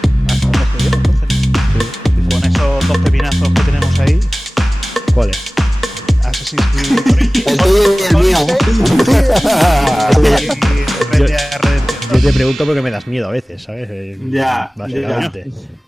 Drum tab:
CC |----------------|----------------|----------------|----------------|
HH |x-oxx-oxx-oxx-ox|x-oxx-oxx-oxx-ox|x-oxx-oxx-oxx-ox|x-oxx-oxx-oxx-ox|
SH |----------------|----------------|xxxxxxxxxxxxxxxx|xxxxxxxxxxxxxxxx|
SD |----o--r----o-r-|----o-or-r--o-r-|----o--r----o-r-|----o--r----o-r-|
BD |o---o---o---o---|o---o---o---o---|o---o---o---o---|o---o---o---o---|

CC |----------------|----------------|x---------------|
HH |x-oxx-oxx-oxx-ox|x-oxx-oxx-oxx-ox|----------------|
SH |xxxxxxxxxxxxxxxx|xxxxxxxxxxxxxxxx|----------------|
SD |----o--r----o-r-|----o-or----o-r-|----------------|
BD |o---o---o---o---|o---o---o---o---|o---------------|